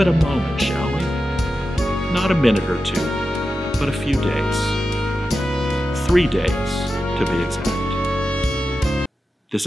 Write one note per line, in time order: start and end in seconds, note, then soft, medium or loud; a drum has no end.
0.00 0.56 C#2 medium
0.00 0.57 C#3 medium
0.00 0.23 F3 medium
0.00 0.60 F3 medium
0.00 0.59 A3 medium
0.00 0.23 B3 medium
0.00 1.76 B3 medium
0.00 1.75 C#4 medium
0.00 0.57 E4 medium
0.00 0.56 F4 medium
0.00 0.23 A4 medium
0.00 0.60 A4 medium
0.00 0.24 C#5 medium
0.00 0.23 E5 medium
0.19 0.57 G4 medium
0.19 kick medium
0.19 ride medium
0.58 1.35 C#2 loud
0.58 1.74 C#3 medium
0.58 1.77 F3 medium
0.58 1.77 G#3 medium
0.58 1.73 B3 medium
0.58 1.40 B3 medium
0.58 1.40 C#4 medium
0.58 0.67 D#4 medium
0.58 0.99 F4 medium
0.58 0.98 G#4 medium
0.58 1.41 G#4 medium
0.58 1.77 G#4 medium
0.58 1.41 C#5 medium
0.58 ride medium
0.58 tambourine medium
0.62 snare loud
0.68 1.44 F4 medium
0.98 1.74 F4 medium
0.98 1.77 A#4 loud
0.98 snare soft
0.98 ride soft
1.39 1.75 F1 medium
1.39 kick medium
1.39 ride medium
1.39 tambourine medium
1.78 3.70 F#1 medium
1.78 4.11 D#3 medium
1.78 5.28 G#3 medium
1.78 2.58 A#3 medium
1.78 4.11 A#3 medium
1.78 4.11 C#4 medium
1.78 2.58 D#4 medium
1.78 2.58 F#4 medium
1.78 5.27 F#4 medium
1.78 2.92 G#4 medium
1.78 2.59 G#4 medium
1.78 2.92 A#4 medium
1.78 2.56 C#5 loud
1.78 2.59 C#5 medium
1.78 kick medium
1.78 ride medium
1.78 tambourine medium
2.17 ride soft
2.17 tambourine medium
2.56 ride medium
2.95 3.02 A3 medium
2.95 4.09 C#4 medium
2.95 3.75 D#4 medium
2.95 4.09 D#4 medium
2.95 3.76 F#4 medium
2.95 3.76 G#4 medium
2.95 3.70 A#4 loud
2.95 3.76 C#5 medium
2.95 snare loud
2.95 ride medium
2.95 tambourine medium
3.02 3.79 A#3 medium
3.35 ride soft
3.74 4.10 G1 medium
3.74 kick medium
3.74 ride medium
3.74 tambourine medium
4.13 5.26 G#1 loud
4.13 5.27 G#2 medium
4.13 6.46 D#3 medium
4.13 7.62 F#3 medium
4.13 4.93 A#3 medium
4.13 5.30 C4 medium
4.13 4.93 D#4 medium
4.13 5.27 D#4 medium
4.13 4.93 F#4 medium
4.13 5.27 F#4 medium
4.13 4.94 G#4 medium
4.13 5.27 A#4 loud
4.13 4.94 C5 medium
4.13 kick loud
4.13 ride medium
4.13 tambourine medium
4.52 ride soft
4.52 tambourine medium
4.92 ride medium
5.30 6.05 C#2 medium
5.30 6.44 C#3 medium
5.30 6.10 B3 medium
5.30 6.47 B3 medium
5.30 9.06 C#4 soft
5.30 6.10 D#4 medium
5.30 6.45 D#4 medium
5.30 6.10 F4 medium
5.30 6.46 F4 medium
5.30 6.45 F4 medium
5.30 6.15 B4 loud
5.30 6.11 C#5 medium
5.30 6.11 A#5 medium
5.30 snare loud
5.30 ride medium
5.30 tambourine medium
5.70 snare soft
5.70 ride soft
6.09 6.45 F1 medium
6.09 kick medium
6.09 ride medium
6.09 tambourine medium
6.48 7.61 F#1 medium
6.48 7.28 F#3 medium
6.48 7.64 G#3 medium
6.48 7.28 A#3 medium
6.48 6.89 C#4 medium
6.48 7.64 F4 medium
6.48 7.28 F4 medium
6.48 6.89 F4 medium
6.48 6.84 G#4 medium
6.48 7.28 G#4 medium
6.48 6.55 C5 medium
6.48 kick loud
6.48 ride medium
6.48 tambourine soft
6.55 7.32 C#5 medium
6.87 7.63 C#4 medium
6.87 7.63 F4 medium
6.87 7.62 A#4 loud
6.87 ride soft
6.87 tambourine medium
7.26 ride medium
7.64 8.40 F#1 loud
7.64 8.81 F#3 medium
7.64 8.45 A3 medium
7.64 8.82 A3 medium
7.64 8.45 C#4 medium
7.64 9.06 D#4 medium
7.64 8.45 D#4 medium
7.64 8.46 F#4 medium
7.64 8.79 A4 medium
7.64 7.72 C5 medium
7.64 8.82 C#5 loud
7.64 snare loud
7.64 ride medium
7.64 tambourine loud
7.73 8.49 C#5 medium
8.05 ride soft
8.43 8.80 C2 medium
8.43 kick medium
8.43 ride medium
8.43 tambourine medium
8.81 9.06 C#2 loud
8.81 9.06 C#3 medium
8.81 9.06 G#3 medium
8.81 9.06 C#4 medium
8.81 9.06 D#4 medium
8.81 9.06 F4 medium
8.81 9.06 C5 loud
8.81 9.06 C5 medium
8.81 kick loud
8.81 ride medium
8.81 tambourine soft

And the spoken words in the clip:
it a moment, shall we? Not a minute or two, but a few days. Three days, to be exact. This